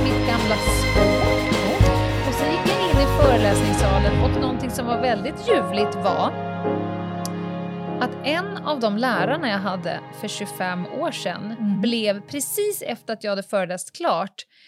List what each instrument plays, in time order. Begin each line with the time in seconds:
Already playing: picked electric bass G#1, overdriven electric guitar G#2 D#3 D#4 G#4, upright piano G#2 C4 D#4 G#4 C5, string section G#2 C3 D#3 C4 D#4, violin section C5 C6
0.09 overdriven electric guitar G#3 C4 D#4 G#4, upright piano C4 D#4 G#4 C5, hi-hat pedal, open hi-hat
0.24 overdriven electric guitar G#3 C4 D#4 G#4, hi-hat pedal, open hi-hat
0.37 upright piano C4 D#4 G#4 A#4, snare, hi-hat pedal, open hi-hat
0.53 hi-hat pedal, open hi-hat
0.66 picked electric bass G#1, upright piano C4 D#4 G#4 C5, kick, hi-hat pedal, open hi-hat
0.81 hi-hat pedal, open hi-hat
0.95 upright piano C4 D#4 G#4 D#5, kick, hi-hat pedal, open hi-hat
1.10 hi-hat pedal, open hi-hat
1.23 overdriven electric guitar G#3 C4 D#4 G#4, upright piano C4 D#4 G#4 C5, kick, hi-hat pedal, open hi-hat
1.37 snare, hi-hat pedal, open hi-hat
1.51 overdriven electric guitar G#3 C4 D#4 G#4, upright piano C4 D#4 G#4 C5, snare, hi-hat pedal, open hi-hat
1.66 hi-hat pedal, open hi-hat
1.80 picked electric bass G#1, upright piano G#2 C#4 F#4 A#4 C#5, string section A#2 C#3 F#3 C#4 F#4, overdriven electric guitar F#3 C#4 F#4 A#4, violin section A#4 A#5, kick, hi-hat pedal, open hi-hat
1.94 hi-hat pedal, open hi-hat
2.08 overdriven electric guitar G#2 C#3 F#3 C#4 F#4 A#4, hi-hat pedal, open hi-hat
2.23 hi-hat pedal
2.37 overdriven electric guitar F#3 C#4 F#4 A#4, upright piano C#4 F#4 A#4 D#5, hi-hat pedal, open hi-hat
2.51 overdriven electric guitar F#3 C#4 F#4 A#4, open hi-hat
2.65 upright piano C#4 F#4 A#4 C#5, snare, hi-hat pedal, open hi-hat
2.80 hi-hat pedal, open hi-hat
2.93 picked electric bass G#1, upright piano C#4 F#4 A#4 C#5, kick, hi-hat pedal, open hi-hat
3.08 hi-hat pedal, open hi-hat
3.21 picked electric bass G#1, overdriven electric guitar G#2 D#3 G#3 C4 D#4 G#4, upright piano G#2 C4 D#4 G#4 C5, string section C3 D#3 G#3 D#4 G#4, violin section G#4 G#5, kick, hi-hat pedal, open hi-hat
3.37 hi-hat pedal, open hi-hat
3.50 overdriven electric guitar G#3 C4 D#4 G#4, upright piano C4 D#4 G#4 C5, hi-hat pedal, open hi-hat
3.64 snare, hi-hat pedal, open hi-hat
3.78 picked electric bass C2, overdriven electric guitar G#3 C4 D#4 G#4, upright piano C4 D#4 G#4 C5, snare
4.06 picked electric bass F#1, overdriven electric guitar G#3 C4 D#4 G#4, upright piano C4 D#4 G#4 C5, mid tom
4.20 floor tom
4.34 upright piano G#2 F3 G#3, string section G#2 C#3 F3 G#3 F4 G#4
4.91 upright piano G#4 F5
5.48 upright piano F4 C#5
5.77 upright piano G#4 F5
6.06 upright piano C#4 A#4
6.64 upright piano G#2 F3 G#3 C#4 G#4
7.87 upright piano G#2 F3 G#3
9.13 upright piano G#1 D#4 G#4
9.17 string section C3 D#3 G#3 D#4 G#4, upright piano C5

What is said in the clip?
mitt gamla skåp. Oj. Och sen gick jag in i föreläsningssalen och någonting som var väldigt ljuvligt var att en av de lärarna jag hade för 25 år sedan Mhm. blev precis efter att jag hade föreläst klart